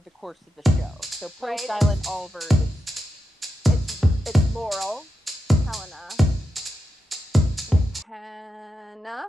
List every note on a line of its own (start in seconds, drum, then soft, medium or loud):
0.66 kick loud
0.66 shaker soft
1.03 shaker soft
1.12 shaker medium
1.58 shaker soft
1.81 kick medium
1.81 shaker medium
2.04 shaker medium
2.41 shaker soft
2.50 kick loud
2.50 shaker soft
2.87 shaker medium
2.96 shaker medium
3.42 shaker soft
3.65 kick medium
3.65 shaker medium
3.88 shaker medium
4.03 kick medium
4.26 shaker soft
4.35 kick loud
4.35 shaker soft
4.72 shaker soft
4.81 shaker soft
5.27 shaker soft
5.50 kick loud
5.50 shaker medium
5.73 shaker soft
6.10 shaker soft
6.19 kick loud
6.19 shaker soft
6.56 shaker soft
6.66 shaker medium
7.12 shaker soft
7.35 kick medium
7.35 shaker medium
7.58 shaker medium
7.72 kick medium
7.95 shaker soft